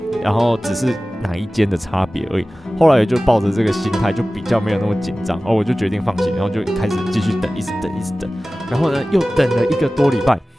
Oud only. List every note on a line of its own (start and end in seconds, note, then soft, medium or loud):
0.13 0.36 G#3 medium
0.40 0.64 E4 medium
0.64 0.86 D4 medium
0.87 2.10 C4 medium
3.16 3.63 G4 medium
3.67 3.83 F#4 medium
3.84 3.91 F#4 medium
3.93 4.39 E4 loud
4.46 4.67 C4 medium
4.69 5.39 B3 medium
6.18 6.67 B4 medium
6.67 6.90 G4 medium
6.91 6.96 F#4 medium
6.98 7.05 F#4 medium
7.06 7.12 F#4 medium
7.14 7.21 F#4 soft
7.22 7.29 F#4 medium
7.30 7.37 F#4 medium
7.43 7.67 E4 medium
7.67 8.41 D#4 medium
8.45 8.51 E4 medium
8.52 8.59 E4 soft
8.60 8.66 E4 medium
8.68 8.74 E4 soft
8.75 8.82 E4 medium
8.83 8.90 E4 medium
8.95 9.19 G4 medium
9.21 9.28 B4 medium
9.30 9.35 B4 soft
9.36 9.42 B4 medium
9.44 9.50 B4 medium
9.51 9.56 B4 medium
9.58 9.65 B4 medium
9.72 9.97 C5 medium
9.98 10.03 B4 medium
10.04 10.11 B4 medium
10.12 10.19 B4 medium
10.21 10.26 B4 medium
10.27 10.30 B4 medium